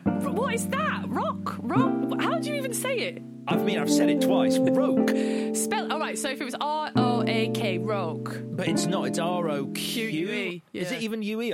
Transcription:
0.06 G2 F3 A#3 D4
1.76 C3
1.80 A#3 E4
1.86 G4
3.51 F3 A3 D4
3.56 G4
3.87 D4
4.17 C4
4.97 A3 D4 G4
6.96 B2 A3 D4
7.01 F4
8.67 E3 G#3
8.75 D4 F4

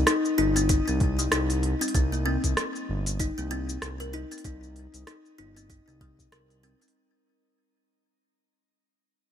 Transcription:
0.07 D#4, cross-stick, open hi-hat, cabasa
0.25 cabasa
0.38 G1 D#4, open hi-hat
0.56 C4, open hi-hat, cabasa
0.69 D#4, kick, open hi-hat, cabasa
0.88 C2 C4, cabasa
1.00 kick, open hi-hat
1.19 G3, cabasa
1.32 C2 D#4, cross-stick, open hi-hat, cabasa
1.50 open hi-hat, cabasa
1.63 open hi-hat
1.81 C4, open hi-hat, cabasa
1.88 open hi-hat
1.94 C2 C4, kick, open hi-hat, cabasa
2.12 A#3, cabasa
2.26 C4
2.44 C2, kick, open hi-hat, cabasa
2.57 cross-stick, open hi-hat, cabasa
2.76 cabasa
2.89 G1
3.06 open hi-hat, cabasa
3.20 D#4, kick, open hi-hat, cabasa
3.38 C2 A#3, cabasa
3.51 C4, open hi-hat
3.69 cabasa
3.82 C2, cross-stick, open hi-hat, cabasa
4.00 A#4, open hi-hat, cabasa
4.13 D#4, open hi-hat
4.31 C4, open hi-hat, cabasa
4.38 open hi-hat
4.44 C2 D#4, kick, open hi-hat, cabasa
4.63 cabasa
4.76 open hi-hat
4.94 C2, open hi-hat, cabasa
5.07 D#4, cross-stick, open hi-hat, cabasa
5.26 cabasa
5.38 G1 D#4, open hi-hat
5.56 C4, open hi-hat, cabasa
5.70 D#4, kick, open hi-hat, cabasa
5.88 C2 C4, cabasa
6.01 G3, kick, open hi-hat
6.19 kick, cabasa
6.32 C2 A#4, cross-stick, open hi-hat, cabasa
6.50 open hi-hat, cabasa
6.63 C4, open hi-hat
6.81 C4, open hi-hat, cabasa
6.88 open hi-hat

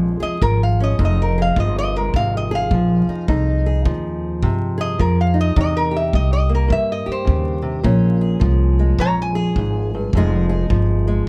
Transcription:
Already playing: A#1 F2 F3 G#3 C#4 G#4
0.20 G#4 D#5, muted upright bass stroke
0.42 G#1 F3 A#4, kick
0.63 F5
0.80 C#4 D#5
0.99 F1 F2 D#4, kick
1.05 D#5
1.22 A#4
1.38 G#4 F5
1.56 G1 F3 D#5, kick
1.78 D#5
1.96 G#3 A#4
2.14 G#1 C3 F5, kick
2.37 D#5
2.51 G#4 F5
2.71 A#1 F3, kick
3.07 D#4, muted upright bass stroke
3.28 C2 F2 D#4, kick
3.66 G#4
3.85 D#2 F3, kick
4.43 G2 C3, kick
4.78 G#4 D#5
4.99 F2 F3 A#4, kick
5.21 F5
5.34 D#4
5.41 D#5
5.56 E2 C3 D#4, kick
5.61 D#5
5.77 A#4
5.91 G4
5.96 E5
6.13 C2 D#5, kick
6.33 D#5
6.49 A#3
6.55 A#4
6.68 G2, kick
6.72 E5
6.92 D#5
7.06 G4, muted upright bass stroke
7.12 C5
7.25 D#2 C#3, kick
7.62 C3
7.83 A#1 A#2 C#4, kick
8.21 G#4
8.40 C2 F3, kick
8.79 G#3
8.99 A#1 F2 C#5 A#5, kick
9.22 G#5
9.35 G#4
9.56 G#1 G#2, kick
9.95 G2
10.13 F1 F2 F3 G#3 D#4, kick
10.18 G#4
10.49 G#4
10.70 G1 F3, kick
11.08 G#3

